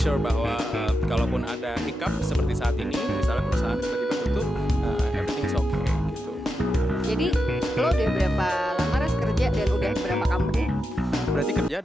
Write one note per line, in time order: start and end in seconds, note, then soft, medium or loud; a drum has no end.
0.00 0.22 G#1 loud
0.00 0.10 B3 medium
0.00 0.10 D#4 medium
0.00 0.10 F#4 medium
0.00 0.56 G#4 medium
0.00 0.10 A#4 medium
0.00 kick loud
0.00 closed hi-hat medium
0.14 0.53 B3 medium
0.14 0.53 D#4 medium
0.14 0.53 F#4 medium
0.14 0.53 A#4 medium
0.30 kick medium
0.30 closed hi-hat medium
0.44 0.55 G#2 medium
0.58 muted slap bass stroke soft
0.58 snare loud
0.58 closed hi-hat medium
0.73 0.84 G#2 medium
0.73 1.49 B3 medium
0.73 1.49 D#4 medium
0.73 1.50 F#4 medium
0.73 1.50 A#4 medium
0.88 kick medium
0.88 closed hi-hat medium
1.02 1.13 G#1 medium
1.17 1.39 B1 loud
1.17 kick medium
1.17 closed hi-hat medium
1.47 snare soft
1.47 closed hi-hat medium
1.76 1.87 D#2 medium
1.76 1.91 D#4 medium
1.76 1.91 B4 medium
1.76 snare loud
1.76 closed hi-hat medium
1.91 2.19 C#5 medium
2.06 2.17 A1 medium
2.06 open hi-hat medium
2.20 2.35 G#1 medium
2.20 2.48 D#4 soft
2.20 2.48 B4 medium
2.34 2.56 G1 loud
2.34 2.44 B3 medium
2.34 2.44 D4 medium
2.34 2.45 F#4 medium
2.34 2.45 A4 medium
2.34 kick loud
2.34 closed hi-hat medium
2.49 2.87 B3 medium
2.49 2.87 D4 medium
2.49 2.88 F#4 medium
2.49 2.88 A4 medium
2.65 kick medium
2.65 closed hi-hat medium
2.79 2.90 G2 medium
2.93 muted slap bass stroke soft
2.93 snare loud
2.93 closed hi-hat medium
2.97 3.56 C#5 loud
3.07 3.19 G2 medium
3.07 3.83 B3 medium
3.07 3.83 D4 medium
3.07 3.84 F#4 medium
3.07 3.84 B4 medium
3.23 kick medium
3.23 closed hi-hat medium
3.38 3.48 G1 medium
3.52 3.73 A1 medium
3.52 3.82 B4 loud
3.52 kick medium
3.52 closed hi-hat medium
3.82 4.44 B4 loud
3.82 snare soft
3.82 closed hi-hat medium
4.11 snare loud
4.11 closed hi-hat medium
4.24 4.36 C#2 medium
4.24 4.53 B3 medium
4.24 4.53 D4 medium
4.24 4.53 F#4 medium
4.24 4.54 A4 medium
4.24 kick medium
4.40 4.51 G#1 medium
4.40 6.75 G#4 medium
4.40 closed hi-hat medium
4.55 4.70 G1 medium
4.69 4.91 F#1 loud
4.69 4.78 B3 medium
4.69 4.79 C#4 medium
4.69 4.79 E4 medium
4.69 4.79 G#4 medium
4.69 kick loud
4.69 closed hi-hat medium
4.84 5.22 B3 medium
4.84 5.22 C#4 medium
4.84 5.22 E4 medium
4.84 5.22 G#4 medium
4.99 kick medium
4.99 closed hi-hat medium
5.14 5.24 F#2 medium
5.28 muted slap bass stroke soft
5.28 snare medium
5.28 closed hi-hat medium
5.42 5.53 F#2 medium
5.42 6.18 B3 medium
5.42 6.18 C#4 medium
5.42 6.18 E4 medium
5.42 6.18 G#4 medium
5.58 kick medium
5.58 closed hi-hat medium
5.73 5.83 F#1 medium
5.87 6.08 G#1 medium
5.87 kick medium
5.87 closed hi-hat medium
6.16 closed hi-hat medium
6.46 snare loud
6.46 closed hi-hat medium
6.58 6.70 B1 medium
6.58 6.74 B3 medium
6.58 6.72 C#4 medium
6.58 6.74 E4 medium
6.58 6.74 G#4 loud
6.73 6.85 B1 medium
6.73 7.09 C#4 medium
6.73 7.09 D#4 medium
6.73 7.09 F#4 medium
6.73 7.09 A#4 loud
6.73 kick loud
6.73 closed hi-hat medium
6.89 7.03 C2 medium
7.03 7.24 B1 loud
7.03 closed hi-hat medium
7.17 7.55 C#4 medium
7.17 7.55 D#4 medium
7.17 7.55 F#4 medium
7.17 7.56 A#4 medium
7.33 7.89 B4 medium
7.33 kick medium
7.33 closed hi-hat medium
7.48 7.58 B2 medium
7.62 muted slap bass stroke soft
7.62 snare medium
7.62 closed hi-hat medium
7.76 7.87 B2 medium
7.76 8.51 C#4 medium
7.76 8.52 D#4 medium
7.76 8.52 F#4 medium
7.76 8.52 A#4 medium
7.91 8.54 D#5 loud
7.91 kick medium
7.91 closed hi-hat medium
8.06 8.20 B1 medium
8.20 8.41 C#2 loud
8.20 kick medium
8.20 closed hi-hat medium
8.49 9.39 C#5 loud
8.49 closed hi-hat medium
8.79 8.93 D#2 medium
8.79 snare medium
8.79 closed hi-hat medium
8.92 9.04 C#2 medium
8.92 9.21 C#4 medium
8.92 9.21 E4 medium
8.92 9.21 G4 medium
8.92 9.22 A#4 medium
8.92 kick medium
9.08 9.19 A#1 medium
9.08 closed hi-hat medium
9.23 9.37 A1 medium
9.36 9.58 G#1 loud
9.36 9.46 B3 medium
9.36 9.46 D#4 medium
9.36 9.47 F#4 medium
9.36 9.47 A#4 medium
9.36 10.51 B4 medium
9.36 kick loud
9.36 closed hi-hat loud
9.51 9.89 B3 medium
9.51 9.89 D#4 medium
9.51 9.89 F#4 medium
9.51 9.90 C#5 medium
9.51 snare soft
9.67 kick medium
9.67 closed hi-hat medium
9.81 9.92 G#2 medium
9.95 muted slap bass stroke soft
9.95 snare loud
9.95 closed hi-hat medium
10.09 10.21 G#2 medium
10.09 10.16 A#3 medium
10.09 10.85 D#4 medium
10.09 10.85 F#4 medium
10.09 10.86 A#5 loud
10.16 10.88 B3 medium
10.25 10.52 B5 medium
10.25 kick medium
10.25 closed hi-hat medium
10.39 10.50 G#1 medium
10.54 10.65 G#2 loud
10.54 11.09 G#5 medium
10.54 kick medium
10.54 closed hi-hat medium
10.68 10.79 C#2 medium
10.83 closed hi-hat medium
10.97 11.08 B1 medium
11.12 11.23 B1 loud
11.12 11.26 F#5 medium
11.12 snare loud
11.12 closed hi-hat medium
11.27 11.38 G#1 medium
11.27 11.55 B3 loud
11.27 11.55 D#4 medium
11.27 11.56 F#4 medium
11.27 11.56 A#4 loud
11.27 11.68 D#5 medium
11.42 11.68 G#4 medium
11.42 open hi-hat medium
11.56 11.67 A#1 medium